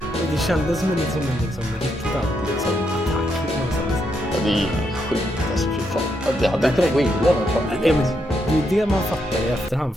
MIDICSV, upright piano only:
0, 0, Header, 1, 2, 480
1, 0, Start_track
1, 0, Tempo, 416956
1, 642, Time_signature, 4, 2, 24, 8
1, 11151, End_track
2, 0, Start_track
2, 0, Title_t, "Upright piano"
2, 0, Program_c, 0, 0
2, 427, Note_on_c, 0, 57, 56
2, 433, Note_on_c, 0, 64, 58
2, 435, Note_on_c, 0, 68, 62
2, 446, Note_on_c, 0, 71, 68
2, 571, Note_off_c, 0, 57, 0
2, 574, Note_off_c, 0, 64, 0
2, 575, Note_off_c, 0, 68, 0
2, 581, Note_off_c, 0, 71, 0
2, 623, Note_on_c, 0, 56, 62
2, 630, Note_on_c, 0, 63, 55
2, 637, Note_on_c, 0, 44, 57
2, 641, Note_on_c, 0, 66, 57
2, 644, Note_on_c, 0, 73, 67
2, 915, Note_off_c, 0, 56, 0
2, 919, Note_off_c, 0, 63, 0
2, 924, Note_off_c, 0, 66, 0
2, 925, Note_off_c, 0, 73, 0
2, 1007, Note_on_c, 0, 56, 53
2, 1012, Note_on_c, 0, 63, 55
2, 1019, Note_on_c, 0, 66, 60
2, 1025, Note_on_c, 0, 72, 50
2, 1071, Note_off_c, 0, 72, 0
2, 1086, Note_on_c, 0, 73, 57
2, 1352, Note_off_c, 0, 44, 0
2, 1657, Note_off_c, 0, 56, 0
2, 1659, Note_off_c, 0, 63, 0
2, 1663, Note_off_c, 0, 66, 0
2, 1696, Note_off_c, 0, 73, 0
2, 2355, Note_on_c, 0, 56, 56
2, 2364, Note_on_c, 0, 63, 59
2, 2371, Note_on_c, 0, 66, 53
2, 2375, Note_on_c, 0, 71, 65
2, 2495, Note_off_c, 0, 56, 0
2, 2500, Note_off_c, 0, 63, 0
2, 2503, Note_off_c, 0, 66, 0
2, 2505, Note_off_c, 0, 71, 0
2, 2564, Note_on_c, 0, 59, 61
2, 2566, Note_on_c, 0, 63, 56
2, 2572, Note_on_c, 0, 49, 49
2, 2575, Note_on_c, 0, 64, 61
2, 2579, Note_on_c, 0, 73, 59
2, 2846, Note_off_c, 0, 59, 0
2, 2847, Note_off_c, 0, 63, 0
2, 2851, Note_off_c, 0, 64, 0
2, 2854, Note_off_c, 0, 73, 0
2, 2938, Note_on_c, 0, 59, 56
2, 2948, Note_on_c, 0, 75, 57
2, 2950, Note_on_c, 0, 64, 52
2, 2953, Note_on_c, 0, 65, 58
2, 2996, Note_off_c, 0, 65, 0
2, 3012, Note_on_c, 0, 66, 66
2, 3280, Note_off_c, 0, 49, 0
2, 3509, Note_off_c, 0, 64, 0
2, 3517, Note_on_c, 0, 56, 70
2, 3521, Note_off_c, 0, 59, 0
2, 3526, Note_off_c, 0, 75, 0
2, 3526, Note_on_c, 0, 62, 68
2, 3526, Note_on_c, 0, 64, 62
2, 3529, Note_on_c, 0, 52, 51
2, 3534, Note_on_c, 0, 70, 57
2, 3558, Note_off_c, 0, 66, 0
2, 3595, Note_off_c, 0, 70, 0
2, 3595, Note_on_c, 0, 71, 70
2, 4112, Note_off_c, 0, 56, 0
2, 4116, Note_off_c, 0, 62, 0
2, 4116, Note_off_c, 0, 64, 0
2, 4151, Note_off_c, 0, 71, 0
2, 4239, Note_off_c, 0, 52, 0
2, 4282, Note_on_c, 0, 56, 66
2, 4285, Note_on_c, 0, 62, 59
2, 4291, Note_on_c, 0, 64, 54
2, 4300, Note_on_c, 0, 71, 67
2, 4419, Note_off_c, 0, 56, 0
2, 4420, Note_off_c, 0, 62, 0
2, 4424, Note_off_c, 0, 64, 0
2, 4428, Note_off_c, 0, 71, 0
2, 4482, Note_on_c, 0, 57, 61
2, 4489, Note_on_c, 0, 61, 56
2, 4491, Note_on_c, 0, 49, 53
2, 4496, Note_on_c, 0, 71, 63
2, 4498, Note_on_c, 0, 66, 52
2, 4765, Note_off_c, 0, 57, 0
2, 4769, Note_off_c, 0, 61, 0
2, 4772, Note_off_c, 0, 71, 0
2, 4773, Note_off_c, 0, 66, 0
2, 4858, Note_on_c, 0, 57, 58
2, 4863, Note_on_c, 0, 61, 57
2, 4875, Note_on_c, 0, 66, 56
2, 4876, Note_on_c, 0, 80, 60
2, 5200, Note_off_c, 0, 49, 0
2, 5503, Note_off_c, 0, 57, 0
2, 5506, Note_off_c, 0, 61, 0
2, 5512, Note_off_c, 0, 66, 0
2, 5512, Note_off_c, 0, 80, 0
2, 6202, Note_on_c, 0, 57, 60
2, 6212, Note_on_c, 0, 61, 54
2, 6214, Note_on_c, 0, 66, 55
2, 6221, Note_on_c, 0, 71, 70
2, 6340, Note_off_c, 0, 57, 0
2, 6345, Note_off_c, 0, 61, 0
2, 6346, Note_off_c, 0, 66, 0
2, 6349, Note_off_c, 0, 71, 0
2, 6406, Note_on_c, 0, 57, 55
2, 6412, Note_on_c, 0, 64, 59
2, 6413, Note_on_c, 0, 68, 59
2, 6419, Note_on_c, 0, 71, 70
2, 6688, Note_off_c, 0, 57, 0
2, 6691, Note_off_c, 0, 64, 0
2, 6692, Note_off_c, 0, 68, 0
2, 6695, Note_off_c, 0, 71, 0
2, 6779, Note_on_c, 0, 59, 57
2, 6789, Note_on_c, 0, 64, 57
2, 6792, Note_on_c, 0, 68, 54
2, 6798, Note_on_c, 0, 71, 67
2, 7425, Note_off_c, 0, 59, 0
2, 7429, Note_off_c, 0, 64, 0
2, 7431, Note_off_c, 0, 68, 0
2, 7434, Note_off_c, 0, 71, 0
2, 8112, Note_on_c, 0, 57, 71
2, 8120, Note_on_c, 0, 64, 59
2, 8121, Note_on_c, 0, 68, 59
2, 8130, Note_on_c, 0, 71, 64
2, 8255, Note_off_c, 0, 57, 0
2, 8260, Note_off_c, 0, 64, 0
2, 8260, Note_off_c, 0, 68, 0
2, 8265, Note_off_c, 0, 71, 0
2, 8308, Note_on_c, 0, 57, 77
2, 8311, Note_on_c, 0, 66, 87
2, 8312, Note_on_c, 0, 44, 76
2, 8314, Note_on_c, 0, 68, 83
2, 8322, Note_on_c, 0, 72, 83
2, 8505, Note_off_c, 0, 57, 0
2, 8506, Note_off_c, 0, 66, 0
2, 8508, Note_off_c, 0, 44, 0
2, 8509, Note_off_c, 0, 68, 0
2, 8513, Note_off_c, 0, 72, 0
2, 8586, Note_on_c, 0, 57, 88
2, 8590, Note_on_c, 0, 66, 85
2, 8593, Note_on_c, 0, 68, 84
2, 8656, Note_on_c, 0, 75, 79
2, 8731, Note_off_c, 0, 57, 0
2, 8733, Note_off_c, 0, 66, 0
2, 8735, Note_off_c, 0, 68, 0
2, 8771, Note_off_c, 0, 75, 0
2, 9075, Note_on_c, 0, 57, 90
2, 9079, Note_on_c, 0, 66, 87
2, 9084, Note_on_c, 0, 68, 91
2, 9149, Note_on_c, 0, 75, 94
2, 9216, Note_off_c, 0, 57, 0
2, 9219, Note_off_c, 0, 66, 0
2, 9221, Note_off_c, 0, 68, 0
2, 9259, Note_off_c, 0, 75, 0
2, 9544, Note_on_c, 0, 57, 79
2, 9553, Note_on_c, 0, 66, 76
2, 9560, Note_on_c, 0, 72, 77
2, 9561, Note_on_c, 0, 68, 77
2, 9690, Note_off_c, 0, 57, 0
2, 9695, Note_off_c, 0, 66, 0
2, 9699, Note_off_c, 0, 68, 0
2, 9699, Note_off_c, 0, 72, 0
2, 9748, Note_on_c, 0, 57, 92
2, 9753, Note_on_c, 0, 66, 92
2, 9759, Note_on_c, 0, 68, 83
2, 9768, Note_on_c, 0, 72, 88
2, 9944, Note_off_c, 0, 57, 0
2, 9947, Note_off_c, 0, 66, 0
2, 9951, Note_off_c, 0, 68, 0
2, 9956, Note_off_c, 0, 72, 0
2, 10240, Note_on_c, 0, 56, 71
2, 10243, Note_on_c, 0, 60, 54
2, 10245, Note_on_c, 0, 44, 61
2, 10246, Note_on_c, 0, 63, 61
2, 10256, Note_on_c, 0, 66, 67
2, 10259, Note_on_c, 0, 69, 56
2, 10312, Note_on_c, 0, 72, 76
2, 10319, Note_off_c, 0, 69, 0
2, 10922, Note_off_c, 0, 56, 0
2, 10923, Note_off_c, 0, 60, 0
2, 10925, Note_off_c, 0, 63, 0
2, 10930, Note_off_c, 0, 66, 0
2, 10956, Note_off_c, 0, 44, 0
2, 10958, Note_off_c, 0, 72, 0
2, 11151, End_track
0, 0, End_of_file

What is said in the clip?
Det kändes som en, som en liksom riktad liksom attack någonstans. Ja, det är ju sjukt alltså, fy fan. Ja, Det hade ju kunnat gå illa, vem fan? Ja, men det är ju det man fattar i efterhand.